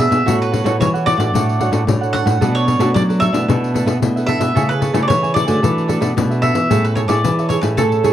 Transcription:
Already playing: B2 D4
0.00 G#4 B4 E5
0.11 B2 G#4 B4 E5, pandeiro
0.25 A2 A3 E4 F#4 A4 C#5 F#5, pandeiro
0.42 B4, pandeiro
0.52 E4 F#4 A4 C#5 F#5, pandeiro
0.64 A2 E4 F#4 A4 C#5 F#5, pandeiro
0.80 E3 C#5, pandeiro
0.94 A4 C#5 F#5, pandeiro
1.05 F#4 A4 C#5 D5 F#5, pandeiro
1.18 A2 D4 F#4 A4 C#5 F#5, pandeiro
1.34 A2 A3 D4 A4 C#5 F#5, pandeiro
1.49 pandeiro
1.59 D4 F#4 A4 C#5 F#5, pandeiro
1.71 A2 D4 A4 C#5 F#5, pandeiro
1.87 A2 A3 D4 F#4 C#5, pandeiro
2.01 A4 C#5 F#5, pandeiro
2.13 D4 A4 C#5 F#5, pandeiro
2.26 A2 A4 C#5 F#5, pandeiro
2.40 B2 A3 D4 F#4 A4 B4 D5, pandeiro
2.55 C#5, pandeiro
2.67 D4 A4 B4 D5, pandeiro
2.79 B2 A3 D4 F#4 A4 B4 D5, pandeiro
2.94 F#3 D5, pandeiro
3.08 A4 B4 D5, pandeiro
3.20 D4 A4 B4 D5 E5, pandeiro
3.32 B2 A3 D4 E4 A4 B4 D5, pandeiro
3.48 B2 D4 A4 B4 E5, pandeiro
3.64 pandeiro
3.74 A3 D4 E4 A4 B4 E5, pandeiro
3.86 B2 D4 A4 B4 E5, pandeiro
4.02 B2 A3 D4 E4, pandeiro
4.16 A4 B4 E5, pandeiro
4.27 D4 A4 B4 E5, pandeiro
4.40 B2 A4 B4 E5, pandeiro
4.55 C#3 A3 E4 G#4 A4 C#5 E5 G#5, pandeiro
4.69 B4, pandeiro
4.81 A4 C#5 E5 G#5, pandeiro
4.93 C#3 A3 E4 G#4 A4 C#5 E5 G#5, pandeiro
5.02 D5
5.08 C#3 E3 C#5, pandeiro
5.23 C#5 E5 G#5, pandeiro
5.34 A3 E4 G#4 A4 C#5 D5 E5 G#5, pandeiro
5.47 D3 A3 D4 F#4 C#5 E5 G#5, pandeiro
5.62 E3 D4 A4 B4 E5, pandeiro
5.78 pandeiro
5.88 A3 D4 F#4 A4 B4 E5, pandeiro
6.01 B2 D4 A4 B4 E5, pandeiro
6.16 B2 A3 D4 F#4, pandeiro
6.30 A4 B4 E5, pandeiro
6.42 D4 A4 B4 E5, pandeiro
6.54 E3 A4 B4 E5, pandeiro
6.70 A2 A3 C#4 E4 G#4 C#5 E5 A5, pandeiro
6.84 B4, pandeiro
6.95 G#4 C#5 E5 A5, pandeiro
7.08 A2 E4 G#4 C#5 D5 E5 A5, pandeiro
7.24 E3, pandeiro
7.39 C#5 E5 A5, pandeiro
7.49 G#4 C#5 E5 A5, pandeiro
7.61 A2 C#4 E4 G#4 B4 C#5 E5 A5, pandeiro
7.77 A3 G#4 A4 C#5 E5 A5, pandeiro
7.92 pandeiro
8.03 C#4 E4 G#4 C#5 E5 A5, pandeiro

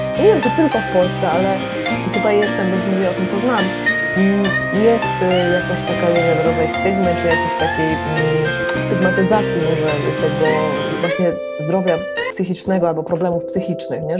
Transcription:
Already playing: C3 G3 D#4 G4 C5 D#5
0.15 C2 C3 G3 D#4 G4 C5
0.43 C2 D#3 G3 D#4 G4 C5 A5
0.58 D#4 G4 C5
0.72 C2 G3 G5
0.87 D#4 G4 C5
1.02 C2 G3 D#4 G4 C5
1.30 A#1 C3 G3 C4 D#4 G4 C5
1.59 A1 D#3 G3 D#4 G4 C5
1.75 D#4 G4 C5
1.86 A#1 A#2 F3 A#3 F5
1.90 D4 F4 A#4
2.14 A#1 A#3 F5
2.18 D4 F4 A#4
2.42 A#1 A#2 F3 A#3 D4 D5
2.46 A#3 F4 A#4
2.73 D3 A#3 D4 F4 A#4
2.88 A#3 D4 F4 A#4
3.02 A#1 A#3
3.16 A#3 D4 F4 A#4
3.30 A#1 A#3 D4 F4 A#4
3.58 A#1 A#2 F3 A#3 D4 F4 A#4 D5
3.86 D3 A#3 D4 F4 A#4 D#5
4.02 A#3 D4 F4 A#4
4.16 C2 C3 G3 D#4 G4 C5
4.45 C2 G3 D#4 G4 C5 D#5
4.74 C2 C3 G3 D#4 G4 C5
5.02 C2 D#3 G3 D#4 G4 C5 A5
5.18 D#4 G4 C5
5.30 C2 G3 G5
5.46 D#4 G4 C5
5.60 C2 G3 D#4 G4 C5
5.87 A#1 C3 G3 C4 D#4 G4 C5 D#5
6.16 C2 D#3 G3 D#4 G4 C5 F5
6.30 D#4 G4 C5
6.44 F1 F2 F3 A#3 F4 C5
6.73 F1 F3 A#3 F4 C5 F5
7.03 F1 F3 A#3 F4 C5
7.31 F3 A#3 F4 C5 A#5
7.46 A#3 F4 C5
7.59 F1 A#3 A5
7.75 A#3 F4 C5
7.88 F1 F3 A#3 F4 C5
8.17 C2 F3 A#3 C4 F4 A#4 C5
8.31 A#3 F4 C5
8.44 F3 A#3 F4 C5
8.59 A#3 F4 C5
8.74 C2 C3 G3 D#4 G4 C5
9.02 C2 G3 D#4 G4 C5
9.16 A#4
9.31 C2 C3 G3 D#4 G4 C5
9.60 C2 D#3 G3 D#4 G4 C5
9.88 C2 G3 C5
10.04 D#4 G4 C5
10.17 C2 G3 D#4 G4 C5
10.45 A#1 C3 G3 C4 D#4 G4 C5
10.75 A1 D#3 G3 D#4 G4 C5
10.90 D#4 G4 C5
11.03 D5
11.88 D5
12.17 C5

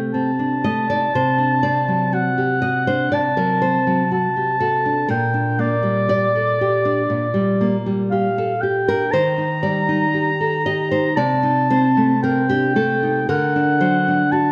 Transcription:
Already playing: C3 A3 C5
0.14 C4 A5
0.39 D4
0.64 A3 D#5
0.90 D#4 D5
1.15 C3 C5
1.38 D4
1.63 C4 D5
1.88 F#3
2.13 F#4 F#5
2.38 G4
2.62 F#4 D#5
2.87 D4 C5
3.12 C3 D5 A5
3.37 F#3 A#4
3.62 C4 C5
3.87 F#3
4.12 F#4 A5
4.36 G4
4.60 F#4 A4
4.86 D4
5.08 A#2 A#4 G5
5.34 D4
5.59 A#3 D5
5.83 G3
6.09 G4 D5
6.35 A4
6.61 G4
6.85 D4
7.10 A#2
7.34 G3
7.61 A#3
7.86 G3
8.11 G4 F5
8.38 A4
8.61 G4 G5
8.88 D4 A#4
9.11 D#3 C5 A#5
9.38 D#4
9.63 G3 D5
9.89 D#4
10.14 G4
10.41 A4
10.66 G4 D#5
10.91 D#4 C5
11.16 C3 D5 A5
11.43 D#4
11.70 C4 C5
11.97 A3
12.23 C4 A#4 G5
12.49 D4 G4
12.76 A3 A4
13.03 D#4
13.29 D3 A#4 F#5
13.56 D4
13.81 F#3 C5
14.08 D4
14.32 F#4 A5

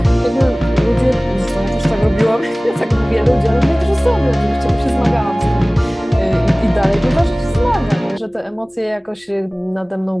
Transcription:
Already playing: A#1 F4
0.05 A#3 D4 F4 A#4 D5 A#5, kick, open hi-hat
0.40 D5, kick, ride
0.60 A#1 A#3 D4 F4, snare
0.76 C5, snare, ride
0.97 snare
1.12 F1, snare, ride
1.48 D5, ride
1.67 ride
1.84 snare, ride
2.03 kick
2.19 A#4, snare, ride
2.55 ride
2.76 snare
2.90 C#2 G#3 C#4 F4 G#4 C#5 G#5, kick, ride
3.26 F5, kick, ride
3.46 G#3 C#4 F4, ride
3.62 E5, snare, ride
3.81 ride
3.98 ride
4.33 F5, ride
4.69 kick, ride
4.88 ride
5.05 G#5, snare, ride
5.41 A#1, snare, ride
5.61 snare
5.76 A#3 D4 F4 A#4 D5 A#5, kick, open hi-hat
6.12 E5, kick, ride
6.31 A#1 A#3 D4 F4, snare
6.48 snare, ride
6.68 snare
6.83 F1 D5, snare, ride
6.93 snare, ride
7.02 snare, ride
7.11 snare, ride
7.19 kick, ride
7.54 A#3 D4 F4, kick, ride
7.74 A#3 D4 G#4, ride
7.90 snare, ride
8.10 ride

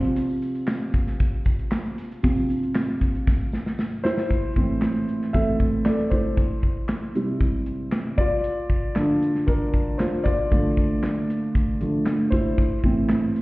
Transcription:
Already playing: C3 F3 C4
0.04 closed hi-hat
0.16 closed hi-hat, tambourine
0.29 tambourine
0.41 closed hi-hat, tambourine
0.55 closed hi-hat, tambourine
0.67 snare, clap, tambourine
0.81 closed hi-hat
0.94 kick, closed hi-hat
1.07 snare, closed hi-hat, tambourine
1.20 kick, closed hi-hat, tambourine
1.45 kick, closed hi-hat, tambourine
1.59 closed hi-hat
1.71 snare, clap, tambourine
1.86 closed hi-hat
1.98 closed hi-hat, tambourine
2.11 closed hi-hat, tambourine
2.23 C3 F3 C4, kick, closed hi-hat, tambourine
2.36 tambourine
2.49 closed hi-hat, tambourine
2.63 closed hi-hat
2.75 snare, clap, tambourine
3.01 kick, closed hi-hat
3.15 closed hi-hat
3.27 kick, snare, tambourine
3.52 snare, tambourine
3.66 snare
3.79 snare, tambourine
4.04 E4 C5, snare, tambourine
4.17 snare, tambourine
4.31 kick, closed hi-hat
4.56 A2 E3 C4, kick, closed hi-hat
4.82 snare, clap, closed hi-hat
5.09 closed hi-hat
5.22 snare
5.33 A2 E3 C4 A4 E5, kick, closed hi-hat
5.60 kick, closed hi-hat
5.85 A4 D5, snare, clap, closed hi-hat
6.10 E4 C5, kick, closed hi-hat
6.37 kick, closed hi-hat
6.63 kick, closed hi-hat
6.89 snare, clap, closed hi-hat
7.15 C3 G3 E4, closed hi-hat
7.40 kick, closed hi-hat
7.66 closed hi-hat
7.92 snare, clap, closed hi-hat
8.18 F4 D5, kick, closed hi-hat
8.44 closed hi-hat
8.70 kick, closed hi-hat
8.95 D3 F3 D4, snare, clap, closed hi-hat
9.22 closed hi-hat
9.35 snare
9.47 D4 A#4, kick, closed hi-hat
9.74 kick, closed hi-hat
9.98 F4 C5, snare, clap, closed hi-hat
10.24 F4 D5, kick, closed hi-hat
10.52 D3 F3 A3, kick, closed hi-hat
10.77 kick, closed hi-hat
11.03 snare, clap, closed hi-hat
11.30 closed hi-hat
11.55 kick, closed hi-hat
11.81 D3 F3 A3, closed hi-hat
12.06 snare, clap, closed hi-hat
12.30 E4 C5, kick, closed hi-hat
12.58 kick, closed hi-hat
12.84 A2 E3 C4, kick, closed hi-hat
13.09 snare, clap, closed hi-hat
13.36 closed hi-hat

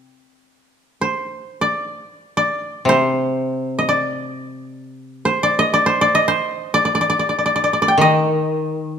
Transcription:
Already playing: C4
1.01 C5
1.61 D5
2.37 D5
2.85 C3 C5
3.79 D#5
3.89 D5
5.25 C5
5.43 D5
5.59 D#5
5.74 D5
5.86 C5
6.01 D5
6.15 D#5
6.28 C5
6.74 D5
6.85 D5
6.95 D5
7.01 D5
7.10 D5
7.19 D5
7.29 D5
7.38 D5
7.46 D5
7.56 D5
7.64 D5
7.73 D5
7.82 D5
7.88 G5
7.98 D#3 D#5

